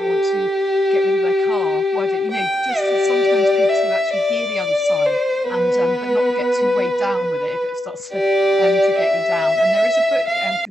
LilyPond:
\new Staff \with { instrumentName = "Violin" } { \time 6/8 \key g \major \tempo 4. = 45 << { g'2~ g'8 g''8 | d''4 e''8 d''4 c''8 | b'2~ b'8 r8 | d''4 e''4. f''8 | } \\ { r2. | g'4 r2 | b4. r4. | g'4 r2 | } >> }